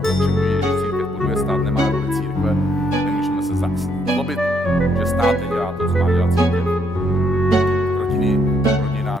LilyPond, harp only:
\new Staff \with { instrumentName = "Harp" } { \time 4/4 \key fis \minor \tempo 4 = 104 \tuplet 3/2 { <fis, cis'>8 cis'8 a'8 cis''8 a'8 fis'8 cis8 cis'8 a'8 cis''8 a'8 fis'8 } | \tuplet 3/2 { fis,8 b8 b'8 gis'8 b'8 gis'8 fis,8 b8 b'8 gis'8 b'8 gis'8 } | \tuplet 3/2 { eis,8 b8 cis''8 b'8 cis''8 gis'8 eis,8 b8 cis''8 b'8 cis''8 gis'8 } | \tuplet 3/2 { fis,8 a8 cis''8 a'8 cis''8 fis'8 cis8 a8 cis''8 a'8 cis''8 fis'8 } | }